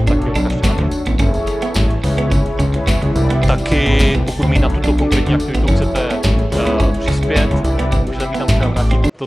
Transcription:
0.07 analog synth bass B1, analog polysynth D4 F#4 A4 C#5, clean electric guitar D4, kick, closed hi-hat, tambourine
0.22 closed hi-hat
0.35 analog synth bass B1, clean electric guitar D4, closed hi-hat, tambourine
0.50 analog polysynth D4 F#4 A4 C#5, muted clean electric guitar stroke, closed hi-hat
0.63 clean electric guitar B3, kick, snare, closed hi-hat, tambourine
0.78 analog synth bass D2, muted clean electric guitar stroke, closed hi-hat
0.91 closed hi-hat, tambourine
1.06 analog synth bass A1, clean electric guitar B3, closed hi-hat, tambourine
1.19 analog synth bass F#1, clean electric guitar C#4, analog polysynth E4 G#4 A4 C#5, kick, closed hi-hat, tambourine
1.34 analog polysynth E4 G#4 A4 C#5, closed hi-hat, tambourine
1.47 muted clean electric guitar stroke, closed hi-hat, tambourine
1.62 clean electric guitar B3, closed hi-hat, tambourine
1.74 analog synth bass A1, clean electric guitar C#4, kick, snare, closed hi-hat, tambourine
1.90 closed hi-hat
2.03 analog synth bass C#2, analog polysynth E4 G#4 B4 C#5, muted clean electric guitar stroke, open hi-hat, tambourine
2.18 clean electric guitar B3, closed hi-hat
2.31 clean electric guitar C#4, kick, closed hi-hat, tambourine
2.46 closed hi-hat
2.59 analog synth bass C#2, clean electric guitar C#4, closed hi-hat, tambourine
2.74 analog polysynth E4 G#4 B4 C#5, muted clean electric guitar stroke, closed hi-hat
2.87 clean electric guitar B3, kick, snare, closed hi-hat, tambourine
3.02 analog synth bass C#2, muted clean electric guitar stroke, closed hi-hat
3.15 analog synth bass C2, analog polysynth E4 G4 B4 D5, closed hi-hat, tambourine
3.30 clean electric guitar B3, closed hi-hat
3.43 clean electric guitar C4, kick, closed hi-hat, tambourine
3.58 analog polysynth E4 G4 B4 D5, closed hi-hat, tambourine
3.71 analog synth bass B1, muted clean electric guitar stroke, closed hi-hat, tambourine
3.86 analog synth bass A1, clean electric guitar B3, closed hi-hat
3.99 analog synth bass B1, analog polysynth F#5, kick, snare, closed hi-hat, tambourine
4.14 analog synth bass C2, clean electric guitar B3, analog polysynth G5, closed hi-hat
4.28 analog polysynth A5, muted clean electric guitar stroke, open hi-hat, tambourine
4.42 analog synth bass D2, clean electric guitar C4, analog polysynth B5, closed hi-hat, tambourine
4.55 analog synth bass B1, analog polysynth D4 F#4 A4 C#5, clean electric guitar D4, kick, closed hi-hat, tambourine
4.70 closed hi-hat
4.83 analog synth bass B1, clean electric guitar D4, closed hi-hat, tambourine
4.98 analog polysynth D4 F#4 A4 D5, muted clean electric guitar stroke, closed hi-hat
5.11 clean electric guitar B3, kick, snare, closed hi-hat, tambourine
5.26 analog synth bass D2, muted clean electric guitar stroke, closed hi-hat
5.40 closed hi-hat, tambourine
5.54 analog synth bass A1, clean electric guitar B3, closed hi-hat, tambourine
5.67 analog synth bass F#1, clean electric guitar C#4, analog polysynth E4 G#4 A4 C#5, kick, closed hi-hat, tambourine
5.82 analog polysynth E4 G#4 A4 C#5, closed hi-hat, tambourine
5.95 muted clean electric guitar stroke, closed hi-hat, tambourine
6.10 clean electric guitar B3, closed hi-hat, tambourine
6.23 analog synth bass A1, clean electric guitar C#4, kick, snare, closed hi-hat, tambourine
6.39 closed hi-hat
6.51 analog synth bass C#2, analog polysynth E4 G#4 B4 C#5, muted clean electric guitar stroke, open hi-hat, tambourine
6.67 clean electric guitar B3, closed hi-hat, tambourine
6.80 clean electric guitar C#4, kick, closed hi-hat, tambourine
6.94 closed hi-hat
7.08 analog synth bass C#2, clean electric guitar C#4, closed hi-hat, tambourine
7.23 analog polysynth E4 G#4 B4 C#5, muted clean electric guitar stroke, closed hi-hat
7.36 clean electric guitar B3, kick, snare, closed hi-hat, tambourine
7.51 analog synth bass C#2, muted clean electric guitar stroke, closed hi-hat
7.64 analog synth bass C2, analog polysynth E4 G4 B4 D5, closed hi-hat, tambourine
7.79 clean electric guitar B3, closed hi-hat
7.92 clean electric guitar C4, kick, closed hi-hat, tambourine
8.07 analog polysynth E4 G4 B4 E5, closed hi-hat
8.20 muted clean electric guitar stroke, closed hi-hat, tambourine
8.34 clean electric guitar B3, analog polysynth A5, closed hi-hat, tambourine
8.48 analog synth bass A1, analog polysynth B5, kick, snare, closed hi-hat, tambourine
8.63 clean electric guitar B3, analog polysynth D6, closed hi-hat
8.76 analog synth bass A1, muted clean electric guitar stroke, open hi-hat, tambourine
8.91 clean electric guitar C4, analog polysynth C6, closed hi-hat
9.04 analog synth bass B1, analog polysynth D4 F#4 A4 C#5, clean electric guitar D4, kick, closed hi-hat, tambourine

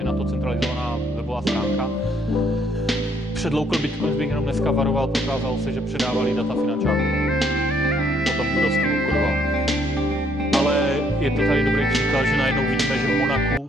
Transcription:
Already playing: analog synth pad D3 C4 E4 G4, fm electric piano G3 D4 E4 C5
0.02 fretless electric bass D2, fm electric piano G3 D4
0.07 fm electric piano E4 D5
0.62 snare
1.45 fm electric piano G3 D4 E4 D5, snare
1.60 fm electric piano G3 D4 E4 C5
2.04 fretless electric bass A1, analog synth pad A3 D4
2.28 fm electric piano A3 D4
2.33 fm electric piano G4 B4
2.89 snare
3.73 snare
4.00 fm electric piano A3 D4 G4 B4
4.30 fretless electric bass A1
4.54 fm electric piano A3 D4
4.59 fm electric piano G4 C#5
5.15 snare
6.00 snare
6.12 fm electric piano A3 D4 G4 B4
6.54 fm electric piano A3 D4 G4 B4
6.81 fretless electric bass D2, analog synth pad D3 C4 E4, fm electric piano G3 D4
6.86 fm electric piano E4 C5, muted trumpet A4
6.99 clean electric guitar C4
7.13 clean electric guitar D4
7.28 muted trumpet C5
7.41 clean electric guitar G4, snare
7.56 clean electric guitar C4
7.71 muted trumpet D5
7.85 clean electric guitar C4
7.92 muted trumpet F5
7.99 clean electric guitar D4, muted trumpet E5
8.26 clean electric guitar G4, snare
8.41 clean electric guitar C4
8.53 fm electric piano G3 D4 E4 C5
8.70 clean electric guitar C4
8.84 clean electric guitar D4, muted trumpet C5
9.08 fretless electric bass D2, fm electric piano G3 D4, analog synth pad D4, clean electric guitar G4
9.13 fm electric piano E4 D5
9.26 clean electric guitar C4
9.54 clean electric guitar C4
9.68 clean electric guitar D4, snare
9.97 clean electric guitar G4
10.11 clean electric guitar C4
10.40 clean electric guitar C4
10.52 fm electric piano G3 D4 E4 D5, clean electric guitar D4, snare
10.65 fm electric piano G3 D4 E4 C5
10.82 clean electric guitar G4
10.96 clean electric guitar C4
11.10 fretless electric bass A1, analog synth pad A3
11.24 clean electric guitar B3
11.35 fm electric piano A3 D4, clean electric guitar D4
11.39 fm electric piano G4 B4, muted trumpet G4
11.67 clean electric guitar G4
11.81 clean electric guitar B3, muted trumpet A4
11.95 snare
12.09 clean electric guitar B3
12.23 clean electric guitar D4, muted trumpet A4
12.51 muted trumpet G4, clean electric guitar G4
12.66 clean electric guitar B3
12.79 snare
12.94 clean electric guitar B3
13.06 fm electric piano A3 D4 G4 B4, clean electric guitar D4
13.36 fretless electric bass A1, muted trumpet D4, clean electric guitar G4
13.51 clean electric guitar B3

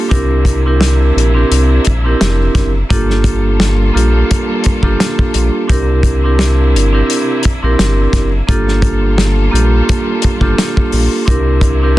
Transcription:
0.09 analog synth bass C2, vibraphone C4 D4 E4 G4 A#4, string section D4, kick, closed hi-hat
0.13 string section C3 A#3 E4
0.45 kick, closed hi-hat
0.65 vibraphone C4 D4 E4 G4 A#4
0.81 snare, closed hi-hat
1.16 analog synth bass A#1, closed hi-hat
1.34 vibraphone C4 D4 E4 G4 A#4
1.51 analog synth bass C2, closed hi-hat
1.85 analog synth bass A#1, kick, closed hi-hat
2.04 vibraphone C4 D4 E4 G4 A#4
2.21 analog synth bass F1, snare, closed hi-hat
2.55 analog synth bass F#1, kick, snare, closed hi-hat
2.89 analog synth bass G1, string section G3 A#3 F4 A4, vibraphone A#3 D4 F4 G4 A4, kick, closed hi-hat
3.10 snare
3.24 kick, closed hi-hat
3.60 snare, closed hi-hat
3.93 analog synth bass A#1, vibraphone A#3 D4 F4 G4 A4
3.97 closed hi-hat
4.31 kick, closed hi-hat
4.64 kick, closed hi-hat
4.82 analog synth bass G1, vibraphone A#3 D4 F4 G4 A4, kick
5.00 snare, closed hi-hat
5.19 kick
5.34 analog synth bass A#1, closed hi-hat
5.67 analog synth bass C2, string section C3 A#3 D4 E4, vibraphone C4 D4 E4 G4 A#4, kick, closed hi-hat
6.03 kick, closed hi-hat
6.24 vibraphone C4 D4 E4 G4 A#4
6.39 snare, closed hi-hat
6.74 analog synth bass G1, closed hi-hat
6.92 vibraphone C4 D4 E4 G4 A#4
7.10 closed hi-hat
7.43 kick, closed hi-hat
7.62 analog synth bass A#1, vibraphone C4 D4 E4 G4 A#4
7.79 analog synth bass G1, snare, closed hi-hat
8.13 analog synth bass F#1, kick, snare, closed hi-hat
8.47 analog synth bass G1, string section G3 A#3 F4 A4, vibraphone A#3 D4 F4 G4 A4, kick, closed hi-hat
8.68 snare
8.82 kick, closed hi-hat
9.18 snare, closed hi-hat
9.51 analog synth bass A#1, vibraphone A#3 D4 F4 G4 A4
9.55 closed hi-hat
9.89 kick, closed hi-hat
10.22 kick, closed hi-hat
10.40 analog synth bass G1, vibraphone A#3 D4 F4 G4 A4, kick
10.58 snare, closed hi-hat
10.77 kick
10.92 analog synth bass A#1, open hi-hat
11.25 analog synth bass C2, string section C3, vibraphone C4 D4 E4 G4 A#4, kick, closed hi-hat
11.29 string section A#3 D4 E4
11.61 kick, closed hi-hat
11.82 vibraphone C4 D4 E4 G4 A#4

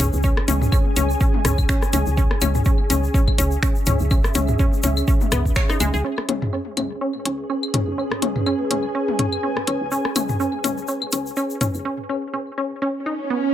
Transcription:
Already playing: ambient pad C#4 G#4 G#5
0.00 closed hi-hat, mid tom, shaker
0.13 fm bass C#2, shaker
0.23 synth pluck C#4, kick, shaker
0.37 cross-stick
0.48 fm bass C#2, synth pluck C#4, closed hi-hat, high tom, shaker
0.61 mid tom, shaker
0.72 synth pluck C#4, kick, claves, shaker
0.96 fm bass C#2, synth pluck C#4, closed hi-hat, high tom, shaker
1.10 shaker
1.20 synth pluck C#4, kick, shaker
1.34 high tom
1.45 fm bass C#2, synth pluck C#4, cross-stick, closed hi-hat, mid tom, shaker
1.58 kick, claves, shaker
1.69 synth pluck C#4, finger snap, kick, shaker
1.82 cross-stick, shaker
1.93 fm bass C#2, synth pluck C#4, closed hi-hat, high tom, shaker
2.06 fm bass C#2, shaker
2.17 synth pluck C#4, kick, shaker
2.31 cross-stick
2.41 fm bass C#2, synth pluck C#4, closed hi-hat, high tom, claves, shaker
2.55 mid tom, shaker
2.65 synth pluck C#4, kick, shaker
2.90 fm bass C#2, synth pluck C#4, closed hi-hat, high tom, shaker
2.96 ambient pad E5
3.04 shaker
3.14 synth pluck C#4, kick, shaker
3.28 kick, claves
3.38 fm bass C#2, synth pluck C#4, closed hi-hat, shaker
3.51 shaker
3.63 synth pluck C#4, finger snap, kick, shaker
3.75 shaker
3.86 fm bass C#2, synth pluck C#4, closed hi-hat, mid tom, shaker
3.99 fm bass C#2, shaker
4.11 synth pluck C#4, kick, claves, shaker
4.24 cross-stick, shaker
4.35 fm bass C#2, synth pluck C#4, closed hi-hat, high tom, shaker
4.48 mid tom, shaker
4.59 synth pluck C#4, kick, shaker
4.73 shaker
4.83 fm bass C#2, synth pluck C#4, closed hi-hat, high tom, shaker
4.97 claves, shaker
5.08 synth pluck C#4, kick, shaker
5.21 high tom, shaker
5.32 fm bass C#2, synth pluck B3, cross-stick, closed hi-hat, mid tom, shaker
5.45 kick, shaker
5.55 synth pluck C#5, finger snap, kick, shaker
5.70 synth pluck D#4, cross-stick, shaker
5.80 fm bass C#2, synth pluck G#3, closed hi-hat, high tom, claves, shaker
5.94 fm bass C#2, synth pluck G#4, shaker
6.04 synth pluck C#4, ambient pad C#4, synth drone B4
6.18 cross-stick
6.26 fm bass C#2, synth pluck C#4, ambient pad G#4, closed hi-hat, high tom
6.42 mid tom
6.53 synth pluck C#4
6.77 fm bass C#2, synth pluck C#4, closed hi-hat, high tom, claves
7.01 synth pluck C#4
7.25 fm bass C#2, synth pluck C#4, closed hi-hat
7.47 synth pluck C#4, ambient pad G#5
7.63 claves
7.74 fm bass C#2, synth pluck C#4, closed hi-hat, mid tom
7.87 fm bass C#2
7.98 synth pluck C#4
8.11 cross-stick
8.22 fm bass C#2, synth pluck C#4, closed hi-hat, high tom
8.36 mid tom
8.46 synth pluck C#4, claves
8.71 fm bass C#2, synth pluck C#4, closed hi-hat, high tom
8.95 synth pluck C#4
9.08 high tom
9.19 fm bass C#2, synth pluck C#4, closed hi-hat, mid tom
9.32 claves
9.43 synth pluck C#4
9.57 cross-stick
9.67 fm bass C#2, synth pluck C#4, closed hi-hat
9.81 fm bass C#2
9.92 synth pluck C#4, shaker
10.05 cross-stick
10.16 fm bass C#2, synth pluck C#4, closed hi-hat, high tom, claves, shaker
10.29 mid tom, shaker
10.40 synth pluck C#4, shaker
10.64 fm bass C#2, synth pluck C#4, closed hi-hat, high tom, shaker
10.78 shaker
10.88 synth pluck C#4, shaker
11.02 claves
11.12 fm bass C#2, synth pluck C#4, closed hi-hat, shaker
11.26 shaker
11.36 synth pluck C#4, shaker
11.50 shaker
11.61 fm bass C#2, synth pluck C#4, closed hi-hat, mid tom, shaker
11.74 fm bass C#2, shaker
11.85 synth pluck C#4
12.09 synth pluck C#4
12.34 synth pluck C#4
12.58 synth pluck C#4
12.82 synth pluck C#4, swell
13.06 synth pluck D#4
13.30 synth pluck B3

